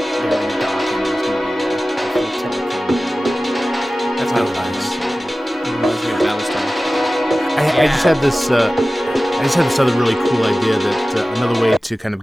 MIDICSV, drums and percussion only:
0, 0, Header, 1, 2, 480
1, 0, Start_track
1, 0, Key_signature, 5, "minor"
1, 0, Tempo, 368098
1, 1128, Time_signature, 4, 2, 24, 8
1, 15347, End_track
2, 0, Start_track
2, 0, Title_t, "Drums"
2, 174, Note_on_c, 9, 42, 87
2, 305, Note_off_c, 9, 42, 0
2, 404, Note_on_c, 9, 42, 56
2, 406, Note_on_c, 9, 38, 33
2, 535, Note_off_c, 9, 42, 0
2, 537, Note_off_c, 9, 38, 0
2, 539, Note_on_c, 9, 42, 37
2, 646, Note_off_c, 9, 42, 0
2, 646, Note_on_c, 9, 42, 74
2, 777, Note_off_c, 9, 42, 0
2, 777, Note_on_c, 9, 38, 58
2, 888, Note_on_c, 9, 42, 56
2, 907, Note_off_c, 9, 38, 0
2, 1018, Note_off_c, 9, 42, 0
2, 1022, Note_on_c, 9, 38, 47
2, 1124, Note_on_c, 9, 42, 81
2, 1152, Note_off_c, 9, 38, 0
2, 1254, Note_off_c, 9, 42, 0
2, 1367, Note_on_c, 9, 42, 65
2, 1497, Note_off_c, 9, 42, 0
2, 1604, Note_on_c, 9, 42, 72
2, 1735, Note_off_c, 9, 42, 0
2, 2081, Note_on_c, 9, 42, 73
2, 2211, Note_off_c, 9, 42, 0
2, 2220, Note_on_c, 9, 42, 40
2, 2324, Note_off_c, 9, 42, 0
2, 2324, Note_on_c, 9, 42, 58
2, 2455, Note_off_c, 9, 42, 0
2, 2463, Note_on_c, 9, 42, 43
2, 2571, Note_on_c, 9, 38, 91
2, 2573, Note_off_c, 9, 42, 0
2, 2573, Note_on_c, 9, 42, 66
2, 2702, Note_off_c, 9, 38, 0
2, 2704, Note_off_c, 9, 42, 0
2, 2806, Note_on_c, 9, 46, 71
2, 2936, Note_off_c, 9, 46, 0
2, 3041, Note_on_c, 9, 42, 74
2, 3172, Note_off_c, 9, 42, 0
2, 3285, Note_on_c, 9, 42, 64
2, 3416, Note_off_c, 9, 42, 0
2, 3524, Note_on_c, 9, 42, 83
2, 3655, Note_off_c, 9, 42, 0
2, 3766, Note_on_c, 9, 46, 73
2, 3897, Note_off_c, 9, 46, 0
2, 4005, Note_on_c, 9, 42, 78
2, 4135, Note_off_c, 9, 42, 0
2, 4236, Note_on_c, 9, 38, 31
2, 4242, Note_on_c, 9, 42, 65
2, 4367, Note_off_c, 9, 38, 0
2, 4372, Note_off_c, 9, 42, 0
2, 4382, Note_on_c, 9, 42, 37
2, 4490, Note_off_c, 9, 42, 0
2, 4490, Note_on_c, 9, 42, 83
2, 4619, Note_on_c, 9, 38, 49
2, 4621, Note_off_c, 9, 42, 0
2, 4720, Note_on_c, 9, 42, 60
2, 4749, Note_off_c, 9, 38, 0
2, 4850, Note_off_c, 9, 42, 0
2, 4863, Note_on_c, 9, 38, 47
2, 4975, Note_on_c, 9, 42, 73
2, 4993, Note_off_c, 9, 38, 0
2, 5105, Note_off_c, 9, 42, 0
2, 5207, Note_on_c, 9, 42, 57
2, 5337, Note_off_c, 9, 42, 0
2, 5441, Note_on_c, 9, 42, 80
2, 5572, Note_off_c, 9, 42, 0
2, 5680, Note_on_c, 9, 42, 62
2, 5810, Note_off_c, 9, 42, 0
2, 5819, Note_on_c, 9, 42, 42
2, 5923, Note_off_c, 9, 42, 0
2, 5923, Note_on_c, 9, 42, 70
2, 6053, Note_off_c, 9, 42, 0
2, 6053, Note_on_c, 9, 42, 38
2, 6175, Note_off_c, 9, 42, 0
2, 6175, Note_on_c, 9, 42, 61
2, 6302, Note_off_c, 9, 42, 0
2, 6302, Note_on_c, 9, 42, 44
2, 6408, Note_off_c, 9, 42, 0
2, 6408, Note_on_c, 9, 42, 75
2, 6525, Note_on_c, 9, 38, 49
2, 6539, Note_off_c, 9, 42, 0
2, 6641, Note_on_c, 9, 42, 61
2, 6655, Note_off_c, 9, 38, 0
2, 6772, Note_off_c, 9, 42, 0
2, 6782, Note_on_c, 9, 42, 40
2, 6891, Note_off_c, 9, 42, 0
2, 6891, Note_on_c, 9, 42, 72
2, 7021, Note_off_c, 9, 42, 0
2, 7129, Note_on_c, 9, 42, 57
2, 7260, Note_off_c, 9, 42, 0
2, 7364, Note_on_c, 9, 42, 75
2, 7495, Note_off_c, 9, 42, 0
2, 7608, Note_on_c, 9, 46, 65
2, 7739, Note_off_c, 9, 46, 0
2, 7850, Note_on_c, 9, 42, 71
2, 7981, Note_off_c, 9, 42, 0
2, 8080, Note_on_c, 9, 42, 69
2, 8087, Note_on_c, 9, 38, 32
2, 8208, Note_off_c, 9, 42, 0
2, 8208, Note_on_c, 9, 42, 44
2, 8218, Note_off_c, 9, 38, 0
2, 8332, Note_off_c, 9, 42, 0
2, 8332, Note_on_c, 9, 42, 79
2, 8461, Note_on_c, 9, 38, 52
2, 8462, Note_off_c, 9, 42, 0
2, 8566, Note_on_c, 9, 42, 73
2, 8574, Note_off_c, 9, 38, 0
2, 8574, Note_on_c, 9, 38, 102
2, 8696, Note_off_c, 9, 42, 0
2, 8698, Note_on_c, 9, 42, 65
2, 8701, Note_off_c, 9, 38, 0
2, 8701, Note_on_c, 9, 38, 92
2, 8809, Note_off_c, 9, 38, 0
2, 8809, Note_on_c, 9, 38, 102
2, 8812, Note_off_c, 9, 42, 0
2, 8812, Note_on_c, 9, 42, 73
2, 8932, Note_off_c, 9, 42, 0
2, 8932, Note_on_c, 9, 42, 76
2, 8934, Note_off_c, 9, 38, 0
2, 8934, Note_on_c, 9, 38, 84
2, 9049, Note_off_c, 9, 42, 0
2, 9049, Note_on_c, 9, 42, 70
2, 9053, Note_off_c, 9, 38, 0
2, 9053, Note_on_c, 9, 38, 99
2, 9177, Note_off_c, 9, 42, 0
2, 9177, Note_on_c, 9, 42, 68
2, 9183, Note_off_c, 9, 38, 0
2, 9183, Note_on_c, 9, 38, 90
2, 9287, Note_off_c, 9, 42, 0
2, 9287, Note_on_c, 9, 42, 80
2, 9313, Note_off_c, 9, 38, 0
2, 9418, Note_off_c, 9, 42, 0
2, 9526, Note_on_c, 9, 42, 69
2, 9657, Note_off_c, 9, 42, 0
2, 9773, Note_on_c, 9, 42, 71
2, 9897, Note_off_c, 9, 42, 0
2, 9897, Note_on_c, 9, 42, 44
2, 10002, Note_on_c, 9, 38, 92
2, 10010, Note_off_c, 9, 42, 0
2, 10010, Note_on_c, 9, 42, 68
2, 10132, Note_off_c, 9, 38, 0
2, 10140, Note_off_c, 9, 42, 0
2, 10248, Note_on_c, 9, 46, 65
2, 10379, Note_off_c, 9, 46, 0
2, 10482, Note_on_c, 9, 42, 62
2, 10612, Note_off_c, 9, 42, 0
2, 10617, Note_on_c, 9, 42, 41
2, 10723, Note_off_c, 9, 42, 0
2, 10723, Note_on_c, 9, 42, 81
2, 10853, Note_off_c, 9, 42, 0
2, 10966, Note_on_c, 9, 42, 60
2, 11096, Note_off_c, 9, 42, 0
2, 11205, Note_on_c, 9, 42, 82
2, 11336, Note_off_c, 9, 42, 0
2, 11439, Note_on_c, 9, 46, 72
2, 11570, Note_off_c, 9, 46, 0
2, 11678, Note_on_c, 9, 42, 82
2, 11809, Note_off_c, 9, 42, 0
2, 11930, Note_on_c, 9, 38, 37
2, 11937, Note_on_c, 9, 42, 63
2, 12057, Note_off_c, 9, 42, 0
2, 12057, Note_on_c, 9, 42, 40
2, 12060, Note_off_c, 9, 38, 0
2, 12159, Note_off_c, 9, 42, 0
2, 12159, Note_on_c, 9, 42, 76
2, 12289, Note_off_c, 9, 42, 0
2, 12299, Note_on_c, 9, 38, 57
2, 12402, Note_on_c, 9, 42, 65
2, 12429, Note_off_c, 9, 38, 0
2, 12524, Note_on_c, 9, 38, 54
2, 12532, Note_off_c, 9, 42, 0
2, 12647, Note_on_c, 9, 42, 77
2, 12655, Note_off_c, 9, 38, 0
2, 12777, Note_off_c, 9, 42, 0
2, 12882, Note_on_c, 9, 42, 69
2, 13012, Note_off_c, 9, 42, 0
2, 13115, Note_on_c, 9, 42, 72
2, 13245, Note_off_c, 9, 42, 0
2, 13372, Note_on_c, 9, 42, 61
2, 13485, Note_off_c, 9, 42, 0
2, 13485, Note_on_c, 9, 42, 43
2, 13606, Note_off_c, 9, 42, 0
2, 13606, Note_on_c, 9, 42, 76
2, 13731, Note_off_c, 9, 42, 0
2, 13731, Note_on_c, 9, 42, 44
2, 13845, Note_off_c, 9, 42, 0
2, 13845, Note_on_c, 9, 42, 68
2, 13976, Note_off_c, 9, 42, 0
2, 13983, Note_on_c, 9, 42, 43
2, 14085, Note_off_c, 9, 42, 0
2, 14085, Note_on_c, 9, 42, 72
2, 14216, Note_off_c, 9, 42, 0
2, 14223, Note_on_c, 9, 38, 50
2, 14323, Note_on_c, 9, 42, 60
2, 14354, Note_off_c, 9, 38, 0
2, 14447, Note_off_c, 9, 42, 0
2, 14447, Note_on_c, 9, 42, 40
2, 14557, Note_off_c, 9, 42, 0
2, 14557, Note_on_c, 9, 42, 83
2, 14688, Note_off_c, 9, 42, 0
2, 14805, Note_on_c, 9, 42, 63
2, 14936, Note_off_c, 9, 42, 0
2, 15055, Note_on_c, 9, 42, 88
2, 15186, Note_off_c, 9, 42, 0
2, 15290, Note_on_c, 9, 46, 73
2, 15347, Note_off_c, 9, 46, 0
2, 15347, End_track
0, 0, End_of_file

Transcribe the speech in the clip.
they were gonna dock and there was gonna be the the flotilla king there or whatever but that's kind of I what it like that. yeah It reminds me of Battlestar. I, I just had yeah. this. Uh, I just had this other really cool idea that uh, another way to kind of